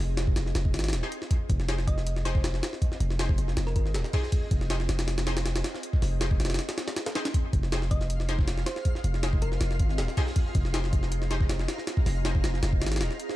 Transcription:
Already playing: C4 F4 G#4 D#5
0.00 F1
0.17 snare, closed hi-hat, shaker
0.27 kick
0.36 F1, snare, closed hi-hat, shaker
0.46 snare
0.55 F1, snare, closed hi-hat, shaker
0.65 kick
0.74 G#1, snare, closed hi-hat, shaker
0.79 snare, closed hi-hat
0.84 snare, closed hi-hat
0.88 snare, closed hi-hat
0.93 D#1, snare, closed hi-hat, shaker
1.03 D#4 G4 G#4 C5, snare
1.12 closed hi-hat
1.22 snare
1.31 C4 F4 G#4 D#5, kick, closed hi-hat, shaker
1.49 F1, kick, closed hi-hat, shaker
1.60 snare
1.68 D#4 G4 G#4 C5, snare, closed hi-hat, shaker
1.79 snare
1.87 F1 D#5, kick, closed hi-hat, shaker
1.98 snare, closed hi-hat
2.06 closed hi-hat, shaker
2.16 snare
2.25 D#4 G4 G#4 C5, snare, closed hi-hat, shaker
2.34 kick, snare
2.44 snare, closed hi-hat, shaker
2.54 snare
2.63 snare, closed hi-hat, shaker
2.73 snare
2.81 C4 F4 G#4 D#5, kick, closed hi-hat, shaker
2.92 snare
3.00 F1, closed hi-hat, shaker
3.10 snare
3.19 D#4 G4 G#4 C5, snare, closed hi-hat, shaker
3.29 kick
3.38 F1, closed hi-hat, shaker
3.48 snare
3.57 F1, snare, closed hi-hat, shaker
3.67 A#4, snare
3.76 G#1 A#4, kick, closed hi-hat, shaker
3.86 snare
3.94 D#1, snare, closed hi-hat, shaker
4.04 snare
4.13 D#4 G4 G#4 C5, kick, closed hi-hat, open hi-hat
4.23 snare
4.32 C4 F4 G#4 D#5, kick, closed hi-hat, shaker
4.51 F1, kick, closed hi-hat, shaker
4.61 snare
4.70 D#4 G4 G#4 C5, snare, closed hi-hat, shaker
4.80 snare
4.89 F1, snare, closed hi-hat
4.99 snare, closed hi-hat
5.08 snare, closed hi-hat, shaker
5.18 snare, closed hi-hat
5.27 D#4 G4 G#4 C5, snare, closed hi-hat
5.37 snare, closed hi-hat
5.46 snare, closed hi-hat, shaker
5.56 snare, closed hi-hat
5.64 snare, closed hi-hat, shaker
5.74 snare, shaker
5.83 C4 F4 G#4 D#5, closed hi-hat, shaker
5.93 kick, snare
6.02 F1, snare, open hi-hat, shaker
6.21 D#4 G4 G#4 C5, snare, closed hi-hat, shaker
6.31 kick
6.40 F1, snare, closed hi-hat, shaker
6.45 snare, closed hi-hat
6.50 snare, closed hi-hat
6.54 snare, closed hi-hat
6.59 snare, closed hi-hat, shaker
6.69 snare, closed hi-hat
6.78 snare, closed hi-hat, shaker
6.88 snare, closed hi-hat
6.96 snare, closed hi-hat
7.06 snare, closed hi-hat, shaker
7.15 D#4 G4 G#4 C5, snare, closed hi-hat
7.25 snare, closed hi-hat, shaker
7.34 C4 F4 G#4 D#5 F5, kick, closed hi-hat, shaker
7.53 F1, kick, closed hi-hat, shaker
7.63 snare
7.72 D#4 G4 G#4 C5, snare, closed hi-hat, shaker
7.82 snare
7.91 F1 D#5, kick, closed hi-hat, shaker
8.01 snare, closed hi-hat
8.10 closed hi-hat, shaker
8.20 snare
8.28 D#4 G4 G#4 C5, snare, closed hi-hat, shaker
8.39 kick, snare
8.48 snare, closed hi-hat, shaker
8.58 snare
8.66 C5, snare, closed hi-hat
8.76 snare
8.85 C4 F4 G#4 D#5, kick, closed hi-hat, shaker
8.95 snare
9.04 F1, closed hi-hat, shaker
9.14 snare
9.23 D#4 G4 G#4 C5, snare, closed hi-hat, shaker
9.33 kick
9.42 F1 A#4, closed hi-hat, shaker
9.52 snare
9.61 F1, snare, closed hi-hat, shaker
9.71 snare
9.79 G#1, kick, closed hi-hat, shaker
9.89 snare
9.98 D#1, snare, closed hi-hat, shaker
10.08 snare
10.17 D#4 G4 G#4 C5, kick, closed hi-hat, open hi-hat
10.27 snare
10.36 C4 F4 G#4 D#5 A#5, kick, closed hi-hat, shaker
10.54 F1, kick, closed hi-hat, shaker
10.65 snare
10.73 D#4 G4 G#4 C5, snare, closed hi-hat, shaker
10.84 snare
10.93 F1, kick, closed hi-hat, shaker
11.03 snare, closed hi-hat
11.12 closed hi-hat, shaker
11.22 snare
11.31 D#4 G4 G#4 C5, snare, closed hi-hat, shaker
11.40 kick, snare
11.49 snare, closed hi-hat, shaker
11.59 snare
11.68 snare, closed hi-hat, shaker
11.78 snare
11.87 C4 F4 G#4 D#5, snare, closed hi-hat, shaker
11.97 kick, snare
12.05 F1, snare, open hi-hat, shaker
12.25 D#4 G4 G#4 C5, snare, closed hi-hat, shaker
12.35 kick
12.44 F1, snare, closed hi-hat, shaker
12.54 snare
12.63 F1, snare, closed hi-hat, shaker
12.73 kick
12.81 G#1, snare, closed hi-hat, shaker
12.86 snare, closed hi-hat
12.92 snare, closed hi-hat
12.96 snare, closed hi-hat
13.00 D#1, snare, closed hi-hat, shaker
13.11 snare
13.20 closed hi-hat
13.29 snare

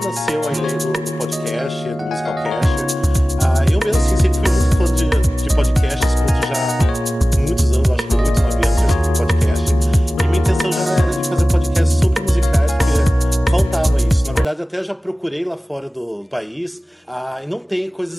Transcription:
Already playing: A#2 A#3 F4 G#4 C#5 A#5 C#6
0.02 A#5, shaker
0.16 F5 G#5, shaker
0.28 C#5 F5, cross-stick, shaker
0.43 A#4 C#5, shaker
0.51 D#3 A#3 F4, shaker
0.55 F#4 G#4 C5
0.64 C#5
0.69 shaker
0.80 shaker
0.95 cross-stick, shaker
1.06 shaker
1.21 shaker
1.32 D#5, shaker
1.47 shaker
1.59 F5
1.99 F#5
2.11 D#5 F#5 G#5
2.25 C#5 F5
2.37 D#5
2.46 A#5
2.51 A#4 C#5
2.61 C#3 B3 D#4 F4 C#5, kick, shaker
2.78 shaker
2.89 shaker
3.04 C#2, shaker
3.15 kick, shaker
3.30 shaker
3.41 D#2, shaker
3.56 shaker
3.67 kick, shaker
3.81 cross-stick, shaker
3.92 B1 C#3 B3 D#4 F4 D#5, shaker
4.08 shaker
4.19 C#2, kick, shaker
4.33 shaker
4.44 B1 B2 B3 D#4 A#4 C#5, cross-stick, open hi-hat, shaker
4.60 C#2, shaker
4.72 B1, kick, shaker
4.86 shaker
4.98 shaker
5.12 B1, cross-stick, shaker
5.24 kick, shaker
5.38 shaker
5.50 A#1 D#5, shaker
5.64 shaker
5.76 F#5, kick, shaker
5.90 shaker
6.01 B1 B2 B3 D#4 A#4 D#5 G#5, cross-stick, shaker
6.17 shaker
6.28 F5 G#5 A#5, kick, shaker
6.42 F#5 A#5, cross-stick, shaker
6.55 A#5, open hi-hat, shaker
6.69 D#5 F#5, shaker
6.79 A#2 A#3 F4 G#4 C5, kick, shaker
6.89 C#5
6.95 shaker
7.06 shaker
7.21 A#1, shaker
7.33 kick, shaker
7.47 shaker
7.58 C#2, shaker
7.73 shaker
7.85 kick, shaker
7.99 cross-stick, shaker
8.09 G#1 A#2 A#3 F4 G#4 D5, shaker
8.19 D#5
8.25 shaker
8.37 A#1 C#5 F5, kick, shaker
8.51 shaker
8.63 G#1 F5 G#5, cross-stick, open hi-hat, shaker
8.77 A#1 A#5, shaker
8.88 D#2 D#3 A#3 F4 F#4 G#4 C#5, kick, shaker
9.04 shaker
9.15 shaker
9.29 D#2, cross-stick, shaker
9.41 kick, shaker
9.56 shaker
9.67 C#2, shaker
9.82 shaker
9.94 kick, shaker
10.08 shaker
10.18 D#2 D#3 A#3 F4 F#4 G#4 A#4, cross-stick, shaker
10.34 shaker
10.45 F#5 A#5, kick, shaker
10.59 cross-stick, shaker
10.72 D#5 F#5, open hi-hat, shaker
10.86 D#5, shaker
10.96 C#3 B3 D#4 F4 C#5, kick, shaker
11.12 shaker
11.24 shaker
11.38 C#2, shaker
11.50 kick, shaker
11.64 shaker
11.76 D#2, shaker
11.90 shaker
12.02 kick, shaker
12.16 cross-stick, shaker
12.28 B1 A#4 C#5, shaker
12.43 C#5 F5, shaker
12.54 C#2, kick, shaker
12.68 F5 G#5, shaker
12.79 B1 B2 B3 D#4 A#4 C#5, cross-stick, open hi-hat, shaker
12.95 C#2, shaker
13.06 B1, kick, shaker
13.21 shaker
13.32 shaker
13.47 B1, cross-stick, shaker
13.59 kick, shaker
13.73 shaker
13.84 A#1, shaker
13.99 shaker
14.11 kick, shaker
14.25 shaker
14.35 B1 B2 B3 D#4 A#4 C#5, cross-stick, shaker

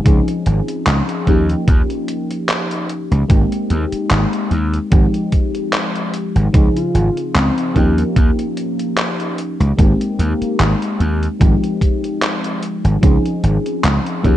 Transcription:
0.04 C#2 F3 C4 C#4 D#4 G#4, kick, closed hi-hat
0.28 closed hi-hat
0.46 G#1, closed hi-hat
0.68 closed hi-hat
0.86 C#2, clap, closed hi-hat
1.09 closed hi-hat
1.26 D#2 F3 A#3 C#4 D#4 G4, kick, closed hi-hat
1.49 closed hi-hat
1.68 D#2, kick, closed hi-hat
1.90 closed hi-hat
2.08 closed hi-hat
2.31 closed hi-hat
2.49 clap, closed hi-hat
2.71 closed hi-hat
2.89 closed hi-hat
3.11 C#2, closed hi-hat
3.28 G#1 G#3 A#3 C4 D#4 G4, kick, closed hi-hat
3.52 closed hi-hat
3.70 D#2, closed hi-hat
3.92 muted slap bass stroke, closed hi-hat
4.10 G#1, clap, closed hi-hat
4.33 closed hi-hat
4.51 D#2, closed hi-hat
4.74 closed hi-hat
4.91 G#1 F3 G#3 C4 D#4 G4, kick, closed hi-hat
5.14 closed hi-hat
5.32 kick, closed hi-hat
5.55 closed hi-hat
5.73 clap, closed hi-hat
5.95 closed hi-hat
6.14 closed hi-hat
6.36 G#1, closed hi-hat
6.53 C#2 C#3 F3 C4 D#4 G#4, kick, closed hi-hat
6.76 F4, closed hi-hat
6.95 G#1, closed hi-hat
7.17 closed hi-hat
7.35 C#2 C4, clap, closed hi-hat
7.58 closed hi-hat
7.74 D#2 F3 A#3 C#4 D#4 G4, kick, closed hi-hat
7.98 A#3, closed hi-hat
8.16 D#2, kick, closed hi-hat
8.39 closed hi-hat
8.57 closed hi-hat
8.79 closed hi-hat
8.97 clap, closed hi-hat
9.20 closed hi-hat
9.38 closed hi-hat
9.60 C#2, closed hi-hat
9.77 G#1 G#3 A#3 C4 D#4 G4, kick, closed hi-hat
10.01 closed hi-hat
10.19 D#2 A#3, closed hi-hat
10.41 muted slap bass stroke, closed hi-hat
10.59 G#1, clap, closed hi-hat
10.82 closed hi-hat
11.00 D#2, closed hi-hat
11.23 closed hi-hat
11.39 G#1 F3 G#3 C4 D#4 G4, kick, closed hi-hat
11.64 closed hi-hat
11.81 kick, closed hi-hat
12.04 closed hi-hat
12.22 clap, closed hi-hat
12.44 closed hi-hat
12.63 closed hi-hat
12.84 G#1, closed hi-hat
13.01 C#2 F3 C4 C#4 D#4 G#4, kick, closed hi-hat
13.26 closed hi-hat
13.43 G#1, closed hi-hat
13.66 closed hi-hat
13.84 C#2, clap, closed hi-hat
14.06 closed hi-hat
14.23 D#2 F3 A#3 C#4 D#4 G4, kick, closed hi-hat

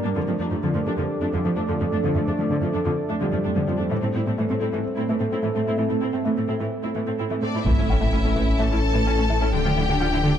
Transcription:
Already playing: G3 D4 E4 A#4 D5 E5
0.04 G2 A#3 D4
0.16 F2 D3 F3 A3 D4 A4 D5
0.28 F2 F3 A3
0.40 F2 F3 A3 D4
0.51 F2 F3 A3
0.63 F2 D3 F3
0.75 F2 F3 A3
0.86 F2 A3 D4 G4
0.98 F2 D3 F3
1.22 F2 A3 D4
1.33 F2 D3 F3
1.45 F2 F3 A3
1.57 F2 F3 A3 D4
1.69 F2 D3 F3
1.80 F2 F3 A3 D4
1.92 F2 A3 D4
2.03 F2 D3 F3
2.15 F2 F3 A3
2.26 F2 F3 A3 D4 A4
2.39 F2 F3 A3
2.50 F2 D3 F3
2.62 F2 F3 A3
2.74 F2 A3 D4
2.86 F2 D3 F3
3.09 F2 A3 D4
3.21 F2 D3 F3 G3 G4
3.32 F2 F3 A3
3.45 F2 F3 A3 D4
3.55 F2 D3 F3
3.67 F2 F3 A3 D4 C5
3.78 F2 A3 D4
3.90 A2 E3 A3 C4 A4 E5
4.02 A2 A3 C4 E4
4.15 A2 C4 E4
4.27 A2 A3 C4
4.38 A2 E3 A3
4.50 A2 A3 C4
4.62 A2 C4 E4 A4
4.74 A2 E3 A3
4.84 C5
4.97 A2 C4 E4
5.08 A2 E3 A3
5.20 A2 A3 C4
5.32 A2 C4 E4
5.43 A2 E3 A3
5.56 A2 A3 C4 A4
5.67 A2 C4 E4
5.78 A2 E3 A3
5.89 A2 A3 C4 E4
6.01 A2 C4 E4
6.13 A2 A3 C4
6.25 A2 E3 A3
6.37 A2 A3 C4
6.49 A2 C4 E4 A4
6.60 A2 E3 A3
6.83 A2 C4 E4
6.95 A2 E3 A3
7.07 A2 A3 C4
7.19 A2 C4 E4
7.30 A2 E3 A3
7.42 A2 A3 C4 D4 A4 D5
7.54 A2 C4 E4
7.64 A1 A2 E3 A3 C#4 E4 A4 E5, taiko, impact
7.77 A2 C#4 E4
7.89 A2 A3 C#4 E4 G5
8.01 A2 E3 A3
8.12 A2 C#4 E4 A4
8.24 A2 A3 C#4 A4
8.36 A2 E3 A3, taiko
8.59 A2 E3 A3 A4 A5
8.71 A2 C#4 E4 A4
8.94 A2 E3 A3
9.06 A2 C#4 E4 A5
9.18 A2 A3 C#4
9.30 A2 E3 A3
9.41 A2 C#4 E4
9.52 D1 D3 F3 D4 F4 G4 G5
9.65 D3 F3 A3 F4
9.77 D3 E3 A3 E4
9.89 D3 D4
10.00 D3 F3 D4 F4 G5 G6
10.13 D3 E3 D4 E4
10.23 D3 D4

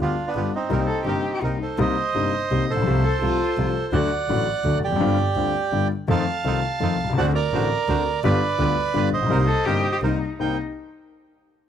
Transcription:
0.00 D2 D3 G3 B3 D4 F4 G4
0.27 B3 D4
0.35 G1 G2 D3 G3 B3 F4 G4
0.55 C4 D#4
0.69 C2 C3 G3 A#3 C4 D#4 A#4
0.86 A4
1.05 G1 G2 C3 G3 A#3 C4 D#4 G4 A#4
1.33 G4
1.41 C2 C3 G3 A#3 C4 D#4 A#4
1.62 A4 C5
1.78 C2 C3 G3 A#3 D#4 C5 D#5
2.14 G1 G2 C3 G3 A#3 D#4
2.51 C2 C3 G3 A#3 D#4
2.69 A#1 A4 C5
2.74 A1 A#1
2.82 B1
2.86 C2 C3 F3 A3 F4
3.04 A4
3.22 C2 C3 F3 A3 F4
3.57 C2 C3 F3 A3 F4
3.92 D2 D3 F#3 A3 F#4 D5 F#5
4.29 A1 A2 D3 F#3 A3 F#4
4.64 D2 D3 F#3 A3 F#4
4.82 F1 G4 D5
4.88 E2
4.92 F2 F#2
5.00 G1 G2 D3 G3 C4 F4
5.36 D2 D3 G3 C4 F4
5.72 G1 G2 D3 G3 B3 F4
6.08 F2 D#3 F3 A3 C4 D#4 F4 A4 F5 A5
6.44 C2 C3 D#3 A3 C4 D#4 F4 A4
6.80 F2 D#3 F3 A3 C4 D#4 F4 A4
6.99 C2
7.04 B1
7.09 C2 C#2
7.17 D2 D3 A3 C4 D4 F#4 C5 D5 F#5
7.35 A#4 D5
7.52 A1 A2 D3 A3 C4 D4 F#4 C5
7.88 D2 D3 A3 C4 D4 F#4 C5
8.24 G1 G2 D3 G3 B3 F4 G4 B4 D5
8.58 D2 D3 G3 B3 F4 G4 B4
8.94 G1 G2 D3 G3 B3 F4 G4 B4
9.13 A#1 C5 D#5
9.17 A1
9.22 A#1
9.26 B1 C2 C3 G3 A#3 D#4 A#4
9.30 C2 D#4 C5
9.46 A4
9.65 G1 G2 C3 G3 A#3 D#4 G4 A#4 C5
9.92 G4
10.02 C2 C3 G3 A#3 D#4 A#4 C5
10.39 C2 A#3 C4 D#4 A#4 C5 G5

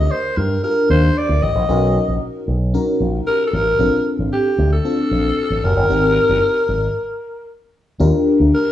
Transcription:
Already playing: D3 F4 G4 A#4 D#5
0.11 C5
0.37 G2 A#4
0.63 D4 F4 G4 A4 A#4
0.70 A#4
0.90 D#2 C5
1.17 D5
1.29 D2
1.42 A1 D#5
1.55 A#1
1.69 B1 C#4 D#4 F#4 A#4
2.08 A#1
2.48 B1
2.74 C#4 D#4 F#4 A#4
3.00 A#1
3.27 A#4
3.47 A4
3.53 A1 A#4
3.79 A#1 C4 D4 F4 A4
4.19 A1
4.33 G4
4.58 D2
4.72 A4
4.85 C4 D4 F4 A4
5.11 A#1
5.50 A1
5.64 F#1 A#4
5.77 G1
5.90 G#1 C4 D#4 G4 A#4
6.29 G1
6.68 G#1
8.00 D#2 D4 F4 G4 A#4
8.40 D2
8.54 A#4

